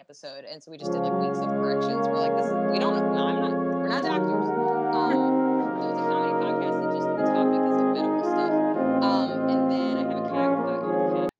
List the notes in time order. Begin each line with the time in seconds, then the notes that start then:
0.82 C#2 F3 G#4 C#5 F5
1.10 F#3
1.37 G#3
1.91 A#3
2.44 F2 G#3
4.02 D#2 F#3 D#4 A#4 F#5
4.30 G#3
4.56 A#3
5.09 C4
5.61 F#1 A#3 D#5
7.17 G#1 C4 D#4 G#4 D#5
7.43 D#4 G#4 D#5
7.69 G#1 D#4 G#4 D#5
7.95 D#4 G#4 D#5
8.21 G#1 D#4 F4 G#4 D#5
8.47 D#4 G#4 D#5
8.73 A1 C4 F4 D#5
9.01 F4 D#5
9.26 A1 C4 F4 D#5
9.51 F4 D#5
9.77 A1 F4 D#5
10.02 F4 D#5
10.29 A#1 C#4 F4 C#5
10.54 A#3 F4 C#5
10.82 G#1 F3 F4 G#4 C#5
11.09 F4 G#4 C#5